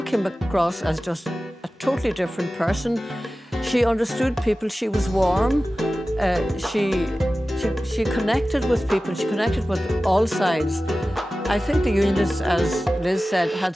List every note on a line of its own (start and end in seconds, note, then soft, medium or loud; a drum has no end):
0.00 0.20 E3 medium
0.00 0.20 G3 medium
0.00 0.20 C4 medium
0.00 0.20 G4 medium
0.12 0.34 C4 medium
0.12 0.35 E4 medium
0.12 0.35 G4 medium
0.41 0.62 E3 medium
0.41 0.62 G3 medium
0.41 0.63 B3 medium
0.41 0.63 F#4 loud
0.41 kick loud
0.69 0.91 G3 medium
0.69 0.91 B3 medium
0.69 0.92 F#4 medium
0.83 1.05 E3 medium
0.83 1.05 G3 medium
0.83 1.05 B3 medium
0.83 1.05 F#4 medium
0.83 kick medium
0.98 cross-stick medium
1.26 1.47 E3 medium
1.26 1.48 G3 medium
1.26 1.47 G3 medium
1.26 1.47 B3 medium
1.26 1.48 B3 medium
1.26 1.48 F#4 medium
1.26 cross-stick medium
1.82 2.04 E3 medium
1.82 2.04 G3 medium
1.82 2.04 B3 medium
1.82 1.96 B3 medium
1.82 2.04 F#4 medium
1.82 1.96 F#4 medium
1.97 muted steel-string acoustic guitar stroke soft
1.97 kick medium
2.11 cross-stick medium
2.25 2.46 E3 medium
2.25 2.47 G3 medium
2.25 2.47 B3 medium
2.25 2.47 F#4 medium
2.39 2.61 G3 medium
2.39 2.61 B3 medium
2.39 2.61 F#4 loud
2.39 cross-stick medium
2.67 2.89 D3 loud
2.67 2.89 A3 medium
2.67 2.89 C4 medium
2.67 2.89 F#4 loud
2.67 kick loud
2.96 3.17 A3 medium
2.96 3.18 C4 medium
2.96 3.18 F#4 medium
3.10 3.31 D3 medium
3.10 3.31 A3 medium
3.10 3.31 C4 medium
3.10 3.31 F#4 medium
3.24 cross-stick medium
3.52 3.74 D3 medium
3.52 3.74 A3 medium
3.52 3.74 C4 medium
3.52 3.74 F#4 medium
3.52 3.75 F#4 medium
3.52 kick medium
3.67 cross-stick medium
3.81 kick medium
4.09 4.30 D3 medium
4.09 4.31 A3 medium
4.09 4.30 A3 medium
4.09 4.30 C4 medium
4.09 4.23 C4 medium
4.09 4.31 F#4 medium
4.09 4.22 F#4 loud
4.23 muted steel-string acoustic guitar stroke soft
4.23 kick medium
4.37 kick loud
4.37 snare medium
4.94 5.32 A1 loud
4.94 5.15 E3 loud
4.94 5.15 A3 medium
4.94 5.15 C4 medium
4.94 5.16 G4 medium
4.94 5.15 G4 loud
4.94 kick loud
4.94 crash loud
4.94 impact medium
4.94 shaker medium
5.08 shaker medium
5.22 5.44 C4 medium
5.22 5.44 E4 medium
5.22 5.44 G4 loud
5.22 closed hi-hat medium
5.22 shaker medium
5.36 5.75 A1 loud
5.36 5.58 E3 medium
5.36 5.58 A3 medium
5.36 5.58 C4 medium
5.36 5.58 G4 medium
5.36 5.47 A4 medium
5.36 kick medium
5.36 shaker medium
5.50 cross-stick medium
5.50 shaker medium
5.65 5.76 G4 medium
5.65 shaker soft
5.78 6.00 E3 medium
5.78 6.00 A3 medium
5.78 6.00 C4 medium
5.78 6.01 E4 medium
5.78 6.00 G4 medium
5.78 6.01 G4 loud
5.78 5.90 A4 medium
5.78 cross-stick medium
5.78 closed hi-hat medium
5.78 low bongo medium
5.78 shaker medium
5.93 high bongo medium
5.93 shaker medium
6.07 6.46 A1 loud
6.07 6.18 A4 medium
6.07 shaker medium
6.21 shaker medium
6.35 6.57 E3 medium
6.35 6.57 A3 medium
6.35 6.57 C4 medium
6.35 6.49 E4 medium
6.35 6.57 G4 medium
6.35 6.48 G4 medium
6.35 6.46 B4 medium
6.35 closed hi-hat medium
6.35 high bongo medium
6.35 shaker medium
6.49 6.63 B1 medium
6.49 muted steel-string acoustic guitar stroke soft
6.49 kick medium
6.49 high bongo medium
6.49 shaker medium
6.64 cross-stick medium
6.64 clap medium
6.64 shaker medium
6.78 6.99 E3 medium
6.78 6.99 A3 medium
6.78 6.99 C4 medium
6.78 6.99 G4 medium
6.78 shaker medium
6.92 7.18 G1 loud
6.92 7.13 C4 medium
6.92 7.14 E4 loud
6.92 7.14 G4 loud
6.92 cross-stick loud
6.92 closed hi-hat medium
6.92 low bongo medium
6.92 shaker soft
7.07 shaker medium
7.20 7.59 C2 loud
7.20 7.42 E3 loud
7.20 7.42 G3 medium
7.20 7.42 C4 medium
7.20 7.42 G4 loud
7.20 7.42 C5 loud
7.20 kick loud
7.20 shaker medium
7.35 shaker medium
7.48 7.70 C4 medium
7.48 7.70 E4 medium
7.48 7.71 G4 medium
7.48 closed hi-hat medium
7.48 shaker medium
7.63 8.01 C2 loud
7.63 7.84 E3 medium
7.63 7.84 G3 medium
7.63 7.84 C4 medium
7.63 7.84 G4 medium
7.63 7.74 B4 medium
7.63 shaker medium
7.77 cross-stick loud
7.77 shaker medium
7.91 8.02 A4 medium
7.91 shaker soft
8.05 8.26 E3 medium
8.05 8.27 G3 medium
8.05 8.27 C4 medium
8.05 8.27 E4 loud
8.05 8.27 G4 medium
8.05 8.27 G4 loud
8.05 8.17 B4 medium
8.05 kick medium
8.05 closed hi-hat medium
8.05 low bongo medium
8.05 shaker medium
8.19 cross-stick medium
8.19 high bongo medium
8.19 shaker medium
8.34 8.72 C2 loud
8.34 8.45 A4 medium
8.34 kick medium
8.34 shaker medium
8.48 shaker medium
8.62 8.83 E3 medium
8.62 8.83 G3 medium
8.62 8.83 C4 medium
8.62 8.75 E4 medium
8.62 8.73 G4 medium
8.62 8.83 G4 medium
8.62 8.75 G4 medium
8.62 closed hi-hat medium
8.62 high bongo medium
8.62 shaker medium
8.76 8.89 C2 loud
8.76 muted steel-string acoustic guitar stroke soft
8.76 kick medium
8.76 high bongo medium
8.76 shaker medium
8.90 9.01 G4 medium
8.90 cross-stick medium
8.90 clap medium
8.90 shaker medium
9.04 9.26 E3 medium
9.04 9.26 G3 medium
9.04 9.26 C4 medium
9.04 9.26 G4 medium
9.04 shaker medium
9.18 9.40 C4 medium
9.18 9.40 E4 medium
9.18 9.41 G4 medium
9.18 9.30 A4 medium
9.18 closed hi-hat medium
9.18 low bongo medium
9.18 shaker soft
9.33 shaker medium
9.47 9.85 E2 loud
9.47 9.68 E3 loud
9.47 9.68 G3 medium
9.47 9.68 B3 medium
9.47 9.68 F#4 loud
9.47 9.69 G4 loud
9.47 11.71 B4 medium
9.47 12.83 F#5 medium
9.47 11.71 G5 medium
9.47 11.71 E6 medium
9.47 kick loud
9.47 shaker medium
9.61 shaker medium
9.75 9.97 G3 medium
9.75 9.97 B3 medium
9.75 9.97 F#4 loud
9.75 closed hi-hat medium
9.75 shaker medium
9.89 10.28 E2 loud
9.89 10.11 E3 medium
9.89 10.11 G3 medium
9.89 10.11 B3 medium
9.89 10.11 F#4 medium
9.89 10.00 A4 medium
9.89 kick medium
9.89 shaker medium
10.04 cross-stick medium
10.04 shaker medium
10.18 10.29 G4 medium
10.18 shaker soft
10.31 10.53 E3 medium
10.31 10.53 G3 medium
10.31 10.53 B3 medium
10.31 10.54 B3 loud
10.31 10.43 F#4 medium
10.31 10.53 F#4 medium
10.31 10.54 F#4 loud
10.31 cross-stick medium
10.31 closed hi-hat medium
10.31 low bongo medium
10.31 shaker medium
10.46 high bongo medium
10.46 shaker medium
10.60 10.99 E2 loud
10.60 10.71 E4 medium
10.60 shaker medium
10.75 shaker medium
10.88 11.10 E3 medium
10.88 11.10 G3 medium
10.88 11.10 B3 medium
10.88 11.02 B3 medium
10.88 11.10 F#4 medium
10.88 11.01 F#4 medium
10.88 10.99 G4 medium
10.88 closed hi-hat medium
10.88 high bongo medium
10.88 shaker medium
11.02 11.15 F#2 medium
11.02 muted steel-string acoustic guitar stroke medium
11.02 kick medium
11.02 high bongo medium
11.02 shaker medium
11.17 cross-stick medium
11.17 clap medium
11.17 shaker medium
11.31 11.52 E3 medium
11.31 11.52 G3 medium
11.31 11.52 B3 medium
11.31 11.52 F#4 medium
11.31 shaker soft
11.45 11.71 A1 medium
11.45 11.66 G3 medium
11.45 11.67 B3 loud
11.45 11.67 F#4 medium
11.45 cross-stick loud
11.45 closed hi-hat medium
11.45 low bongo medium
11.45 shaker medium
11.60 shaker medium
11.73 12.12 D2 loud
11.73 11.95 D3 loud
11.73 11.95 A3 medium
11.73 11.95 C4 medium
11.73 11.95 F#4 loud
11.73 12.86 C5 medium
11.73 12.86 A5 medium
11.73 12.86 D6 medium
11.73 kick loud
11.73 shaker medium
11.88 shaker medium
12.01 12.23 A3 medium
12.01 12.23 C4 medium
12.01 12.24 F#4 medium
12.01 closed hi-hat medium
12.01 high bongo medium
12.01 shaker medium
12.16 12.54 D2 loud
12.16 12.37 D3 medium
12.16 12.37 A3 medium
12.16 12.37 C4 medium
12.16 12.27 E4 medium
12.16 12.37 F#4 medium
12.16 high bongo medium
12.16 shaker medium
12.30 cross-stick loud
12.30 shaker medium
12.44 12.55 F#4 medium
12.44 shaker soft
12.58 12.79 D3 medium
12.58 12.80 A3 medium
12.58 12.79 A3 medium
12.58 12.80 C4 medium
12.58 12.80 F#4 medium
12.58 12.80 F#4 loud
12.58 12.69 A4 medium
12.58 kick medium
12.58 closed hi-hat medium
12.58 low bongo medium
12.58 shaker medium
12.72 cross-stick medium
12.72 high bongo medium
12.72 shaker medium
12.86 12.98 C5 medium
12.86 kick loud
12.86 snare medium
12.86 reverse cymbal medium
13.15 13.26 A4 medium
13.43 13.67 A4 medium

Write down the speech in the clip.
came across as just a totally different person. She understood people. She was warm. Uh, she, she, she connected with people. She connected with all sides. I think the Unionists, as Liz said, had